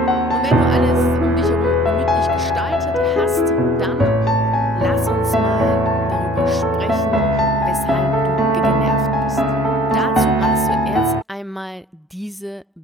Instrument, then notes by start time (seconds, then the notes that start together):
grand piano
Already playing: D#2 D#3 C4 F#4 A4 C5
0.08 F#5
0.30 A5
0.51 E1 E2
0.75 B2
0.97 B3
1.21 E4
1.43 G#4
1.64 B4
1.86 E5
2.08 G#5
2.29 E5
2.50 G#5
2.72 E5
2.94 B4
3.16 G#4
3.37 E4
3.58 B2
3.79 B3
4.00 A1 C#5
4.27 A5
4.53 G#5
4.81 E2 C#5
5.07 A4
5.33 A3 E5
5.60 E2 C#5
5.86 A5
6.12 G#5
6.37 E2 C#5
6.63 A4
6.89 A3 E5
7.13 C#2 E5
7.39 A5
7.62 G#5
7.89 C#3 E5
8.13 A4
8.38 A3 A5
8.63 C#2 E5
8.88 A5
9.13 G#5
9.38 C#3 E5
9.65 A4
9.91 A3 A5
10.16 D2 F#5
10.43 A5
10.69 G#5
10.96 A2 F#5